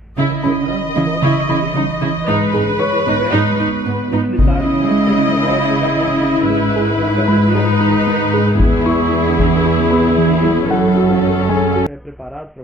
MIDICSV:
0, 0, Header, 1, 6, 480
1, 0, Start_track
1, 0, Key_signature, 4, "minor"
1, 0, Tempo, 526316
1, 159, Time_signature, 4, 2, 24, 8
1, 10821, End_track
2, 0, Start_track
2, 0, Title_t, "Grand piano"
2, 0, Program_c, 0, 0
2, 353, Control_c, 0, 64, 127
2, 396, Note_on_c, 0, 83, 27
2, 1120, Note_on_c, 0, 85, 30
2, 1351, Note_off_c, 0, 83, 0
2, 1365, Note_on_c, 0, 83, 35
2, 2095, Control_c, 0, 64, 0
2, 2254, Control_c, 0, 64, 127
2, 2523, Note_off_c, 0, 85, 0
2, 2549, Note_on_c, 0, 73, 29
2, 2549, Note_on_c, 0, 85, 43
2, 2765, Note_off_c, 0, 83, 0
2, 3957, Note_off_c, 0, 85, 0
2, 3958, Note_off_c, 0, 73, 0
2, 4015, Control_c, 0, 64, 0
2, 4172, Control_c, 0, 64, 127
2, 4953, Note_on_c, 0, 83, 28
2, 5937, Control_c, 0, 64, 0
2, 6070, Control_c, 0, 64, 127
2, 6359, Note_off_c, 0, 83, 0
2, 6636, Note_on_c, 0, 83, 44
2, 7856, Control_c, 0, 64, 0
2, 7990, Control_c, 0, 64, 127
2, 8041, Note_off_c, 0, 83, 0
2, 8080, Note_on_c, 0, 85, 47
2, 9032, Note_on_c, 0, 71, 29
2, 9036, Note_on_c, 0, 83, 33
2, 9483, Note_off_c, 0, 85, 0
2, 9759, Note_on_c, 0, 69, 27
2, 9763, Note_on_c, 0, 78, 38
2, 9777, Control_c, 0, 64, 0
2, 9936, Control_c, 0, 64, 127
2, 10439, Note_off_c, 0, 71, 0
2, 10441, Note_off_c, 0, 83, 0
2, 10482, Note_on_c, 0, 80, 37
2, 10485, Note_on_c, 0, 68, 24
2, 10821, Note_off_c, 0, 68, 0
2, 10821, Note_off_c, 0, 69, 0
2, 10821, Note_off_c, 0, 78, 0
2, 10821, Note_off_c, 0, 80, 0
2, 10821, End_track
3, 0, Start_track
3, 0, Title_t, "Viola section"
3, 0, Program_c, 1, 48
3, 168, Note_on_c, 1, 64, 40
3, 170, Note_on_c, 1, 75, 37
3, 387, Note_off_c, 1, 64, 0
3, 401, Note_on_c, 1, 64, 27
3, 474, Note_off_c, 1, 64, 0
3, 875, Note_on_c, 1, 64, 28
3, 948, Note_off_c, 1, 64, 0
3, 1116, Note_on_c, 1, 64, 42
3, 1340, Note_off_c, 1, 64, 0
3, 1357, Note_on_c, 1, 64, 39
3, 1430, Note_off_c, 1, 64, 0
3, 1600, Note_on_c, 1, 63, 37
3, 1673, Note_off_c, 1, 63, 0
3, 1838, Note_on_c, 1, 64, 37
3, 1911, Note_off_c, 1, 64, 0
3, 2048, Note_off_c, 1, 75, 0
3, 2079, Note_on_c, 1, 63, 43
3, 2079, Note_on_c, 1, 71, 47
3, 2302, Note_off_c, 1, 63, 0
3, 2316, Note_on_c, 1, 63, 35
3, 2389, Note_off_c, 1, 63, 0
3, 2800, Note_on_c, 1, 63, 36
3, 2873, Note_off_c, 1, 63, 0
3, 3029, Note_on_c, 1, 63, 49
3, 3257, Note_off_c, 1, 63, 0
3, 3277, Note_on_c, 1, 63, 36
3, 3350, Note_off_c, 1, 63, 0
3, 3527, Note_on_c, 1, 59, 30
3, 3600, Note_off_c, 1, 59, 0
3, 3766, Note_on_c, 1, 63, 33
3, 3816, Note_off_c, 1, 71, 0
3, 3839, Note_off_c, 1, 63, 0
3, 4001, Note_on_c, 1, 75, 39
3, 4003, Note_on_c, 1, 64, 37
3, 5883, Note_off_c, 1, 75, 0
3, 5913, Note_on_c, 1, 71, 43
3, 6844, Note_off_c, 1, 64, 0
3, 6876, Note_on_c, 1, 63, 50
3, 7799, Note_off_c, 1, 71, 0
3, 7838, Note_off_c, 1, 63, 0
3, 7838, Note_on_c, 1, 64, 47
3, 7840, Note_on_c, 1, 68, 47
3, 9722, Note_off_c, 1, 64, 0
3, 9723, Note_off_c, 1, 68, 0
3, 9760, Note_on_c, 1, 61, 37
3, 9760, Note_on_c, 1, 69, 43
3, 10821, Note_off_c, 1, 61, 0
3, 10821, Note_off_c, 1, 69, 0
3, 10821, End_track
4, 0, Start_track
4, 0, Title_t, "Synth pluck"
4, 0, Program_c, 2, 84
4, 161, Note_on_c, 2, 49, 67
4, 305, Note_off_c, 2, 49, 0
4, 399, Note_on_c, 2, 61, 46
4, 543, Note_off_c, 2, 61, 0
4, 878, Note_on_c, 2, 52, 49
4, 1022, Note_off_c, 2, 52, 0
4, 1115, Note_on_c, 2, 49, 70
4, 1260, Note_off_c, 2, 49, 0
4, 1360, Note_on_c, 2, 52, 46
4, 1503, Note_off_c, 2, 52, 0
4, 1597, Note_on_c, 2, 52, 43
4, 1741, Note_off_c, 2, 52, 0
4, 1838, Note_on_c, 2, 52, 48
4, 1982, Note_off_c, 2, 52, 0
4, 2077, Note_on_c, 2, 56, 76
4, 2222, Note_off_c, 2, 56, 0
4, 2315, Note_on_c, 2, 68, 49
4, 2460, Note_off_c, 2, 68, 0
4, 2797, Note_on_c, 2, 59, 53
4, 2941, Note_off_c, 2, 59, 0
4, 3040, Note_on_c, 2, 56, 68
4, 3184, Note_off_c, 2, 56, 0
4, 3278, Note_on_c, 2, 59, 45
4, 3422, Note_off_c, 2, 59, 0
4, 3522, Note_on_c, 2, 59, 48
4, 3665, Note_off_c, 2, 59, 0
4, 3761, Note_on_c, 2, 59, 51
4, 3904, Note_off_c, 2, 59, 0
4, 4005, Note_on_c, 2, 49, 72
4, 4147, Note_off_c, 2, 49, 0
4, 4238, Note_on_c, 2, 61, 47
4, 4382, Note_off_c, 2, 61, 0
4, 4479, Note_on_c, 2, 56, 51
4, 4623, Note_off_c, 2, 56, 0
4, 4722, Note_on_c, 2, 49, 68
4, 4865, Note_off_c, 2, 49, 0
4, 4966, Note_on_c, 2, 61, 50
4, 5108, Note_off_c, 2, 61, 0
4, 5206, Note_on_c, 2, 56, 46
4, 5348, Note_off_c, 2, 56, 0
4, 5445, Note_on_c, 2, 49, 67
4, 5587, Note_off_c, 2, 49, 0
4, 5685, Note_on_c, 2, 61, 46
4, 5827, Note_off_c, 2, 61, 0
4, 5924, Note_on_c, 2, 56, 71
4, 6067, Note_off_c, 2, 56, 0
4, 6165, Note_on_c, 2, 68, 47
4, 6307, Note_off_c, 2, 68, 0
4, 6404, Note_on_c, 2, 63, 51
4, 6546, Note_off_c, 2, 63, 0
4, 6642, Note_on_c, 2, 56, 68
4, 6785, Note_off_c, 2, 56, 0
4, 6882, Note_on_c, 2, 68, 49
4, 7025, Note_off_c, 2, 68, 0
4, 7121, Note_on_c, 2, 63, 51
4, 7264, Note_off_c, 2, 63, 0
4, 7363, Note_on_c, 2, 56, 62
4, 7505, Note_off_c, 2, 56, 0
4, 7603, Note_on_c, 2, 68, 53
4, 7746, Note_off_c, 2, 68, 0
4, 7841, Note_on_c, 2, 52, 75
4, 7984, Note_off_c, 2, 52, 0
4, 8079, Note_on_c, 2, 64, 50
4, 8223, Note_off_c, 2, 64, 0
4, 8321, Note_on_c, 2, 59, 54
4, 8464, Note_off_c, 2, 59, 0
4, 8566, Note_on_c, 2, 52, 69
4, 8708, Note_off_c, 2, 52, 0
4, 8802, Note_on_c, 2, 64, 49
4, 8945, Note_off_c, 2, 64, 0
4, 9045, Note_on_c, 2, 59, 46
4, 9187, Note_off_c, 2, 59, 0
4, 9284, Note_on_c, 2, 52, 60
4, 9426, Note_off_c, 2, 52, 0
4, 9528, Note_on_c, 2, 64, 53
4, 9669, Note_off_c, 2, 64, 0
4, 9765, Note_on_c, 2, 54, 71
4, 9907, Note_off_c, 2, 54, 0
4, 10003, Note_on_c, 2, 66, 47
4, 10146, Note_off_c, 2, 66, 0
4, 10240, Note_on_c, 2, 61, 48
4, 10383, Note_off_c, 2, 61, 0
4, 10483, Note_on_c, 2, 54, 69
4, 10626, Note_off_c, 2, 54, 0
4, 10725, Note_on_c, 2, 66, 46
4, 10821, Note_off_c, 2, 66, 0
4, 10821, End_track
5, 0, Start_track
5, 0, Title_t, "Cello section"
5, 0, Program_c, 3, 48
5, 160, Note_on_c, 3, 49, 44
5, 233, Note_off_c, 3, 49, 0
5, 404, Note_on_c, 3, 49, 31
5, 477, Note_off_c, 3, 49, 0
5, 881, Note_on_c, 3, 49, 33
5, 954, Note_off_c, 3, 49, 0
5, 1122, Note_on_c, 3, 49, 42
5, 1195, Note_off_c, 3, 49, 0
5, 1360, Note_on_c, 3, 49, 36
5, 1433, Note_off_c, 3, 49, 0
5, 1596, Note_on_c, 3, 49, 34
5, 1669, Note_off_c, 3, 49, 0
5, 1836, Note_on_c, 3, 49, 38
5, 1909, Note_off_c, 3, 49, 0
5, 2078, Note_on_c, 3, 44, 51
5, 2151, Note_off_c, 3, 44, 0
5, 2321, Note_on_c, 3, 44, 34
5, 2394, Note_off_c, 3, 44, 0
5, 2802, Note_on_c, 3, 44, 37
5, 2875, Note_off_c, 3, 44, 0
5, 3040, Note_on_c, 3, 44, 49
5, 3113, Note_off_c, 3, 44, 0
5, 3285, Note_on_c, 3, 44, 36
5, 3358, Note_off_c, 3, 44, 0
5, 3523, Note_on_c, 3, 44, 32
5, 3596, Note_off_c, 3, 44, 0
5, 3766, Note_on_c, 3, 44, 33
5, 3839, Note_off_c, 3, 44, 0
5, 4001, Note_on_c, 3, 49, 42
5, 5884, Note_off_c, 3, 49, 0
5, 5926, Note_on_c, 3, 44, 48
5, 7806, Note_off_c, 3, 44, 0
5, 7842, Note_on_c, 3, 40, 59
5, 9724, Note_off_c, 3, 40, 0
5, 9763, Note_on_c, 3, 42, 45
5, 10821, Note_off_c, 3, 42, 0
5, 10821, End_track
6, 0, Start_track
6, 0, Title_t, "Taiko and cinematic ensemble drums"
6, 4000, Note_on_c, 9, 41, 45
6, 4091, Note_off_c, 9, 41, 0
6, 7839, Note_on_c, 9, 41, 47
6, 7930, Note_off_c, 9, 41, 0
6, 8562, Note_on_c, 9, 41, 32
6, 8653, Note_off_c, 9, 41, 0
6, 10821, End_track
0, 0, End_of_file